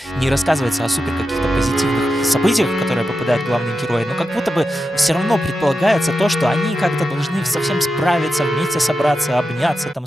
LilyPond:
<<
  \new Staff \with { instrumentName = "Pipe organ" } { \time 3/4 \key fis \minor \tempo 4 = 72 << { fis,,8 r4 <fis,, b'>8 gis'4 | a'4 b'4 cis''4 | cis''4 ais'8 ais'8 fis'4 | gis'4 a'4 b'4 | } \\ { <cis' fis'>4. <cis' eis'>4. | fis'2 r4 | fis'2 r4 | eis'2 r4 | } >> }
  \new Staff \with { instrumentName = "Pipe organ" } { \clef bass \time 3/4 \key fis \minor fis,8 gis,8 e,8 fis,8 a,8 gis,8 | fis8 e16 d16 cis16 d16 e16 fis16 eis8 cis16 d16 | e8 fis16 e4~ e16 d8 cis16 b,16 | cis8 cis16 d16 cis8 b,16 cis16 d16 e16 fis16 d16 | }
>>